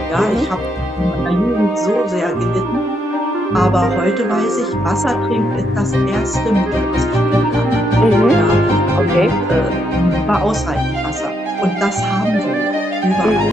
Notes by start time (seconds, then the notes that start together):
Already playing: D#3 D#4 G4 C5
0.14 C2 C3 D#3 D#4 G4 C5
0.35 C2 C3 D#3 D#4 G4 C5
0.56 C2 C3 D#3 D#4 G4 C5
0.76 C2 C3 D#3 D#4 G4 C5
0.96 C2 C3 D#3 D#4 G4 C5
1.17 C2 C3 D#4 G4
1.57 D#4 C5 D#5 G5
1.88 G#4
1.96 G4 C5 D#5 G5
2.18 F4
2.36 A#1 A#2 D4 G4
2.65 D#4
2.75 D4 D5 G5
2.86 C4
2.95 D4
3.14 D#4 D5 G5
3.34 F4
3.45 G4
3.52 G#1 G#2 C4 G#4
3.82 A#4
3.90 C5 F5
4.23 G#4
4.29 F3 G4 C5 F5
4.61 F4
4.71 G1 G2 G3 D#4
5.12 G2 C5 D#5 G5
5.32 A#2
5.52 G1 B2 B4 D5 G5
5.73 C3
5.92 C2 C3 G3 G4 C5 D#5 G5
6.12 C2 C3 F4 C5 D#5 G5
6.33 C2 C3 C4 D#4 C5 D#5 G5
6.54 C2 C3 C5 D#5 G5
6.66 G#4
6.72 C2 C3 D#4 G4 C5 D#5 G5
6.93 C2 C3 F4 C5 D#5 G5
7.12 A#1 A#2 D4 G4 D5 G5
7.32 A#1 A#2 D5 G5
7.44 D#4
7.52 A#1 A#2 A#3 D4 D5 G5
7.64 C4
7.72 A#1 A#2 D4 D5 G5
7.91 A#1 A#2 G3 D5 G5
7.96 D#4
8.11 A#1 A#2 F4 D5 G5
8.23 G4
8.29 G#1 G#2 G#3 C5 F5 G#5
8.33 F4
8.49 G#1 G#2 C5 F5 G#5
8.69 G1 G2 C4 D#4 C5 G5
8.88 G1 G2 C5 G5
8.99 G#4
9.08 G1 G2 B3 G4 B4 F5 G5
9.21 F4
9.29 G1 G2 D#4 B4 F5 G5
9.42 D4
9.50 C2 C3 C4 D#4 C5 D#5 G5
9.70 C2 C3 C5 D#5 G5
9.91 C2 F3 C5 D#5 G5
10.12 C2 D#3 C5 D#5 G5
10.33 C2 D3 C5 D#5 G5
10.53 C2 C3 C5 D#5 G5
10.75 C2 C3 G3 D#4 G5
10.94 F5
11.15 D#4 G4 D#5
11.45 G#5
11.55 D#4 G4 G5
11.75 F5
11.94 A#1 A#2 D4 G5
12.24 D#5
12.33 D4 G4 D5
12.43 C5
12.54 D5
12.72 D4 G4 D#5
12.91 F5
13.02 G5
13.10 G#1 G#2 C4 F4 G#5
13.39 A#5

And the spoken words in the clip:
Ja, mhm. ich habe in meiner Jugend so sehr gelitten. Aber heute weiß ich, Wasser trinken ist das erste Mittel, was ich tun kann. Mhm. Ja, okay. Und, äh, war ausreichend Wasser. Und das haben wir ja überall.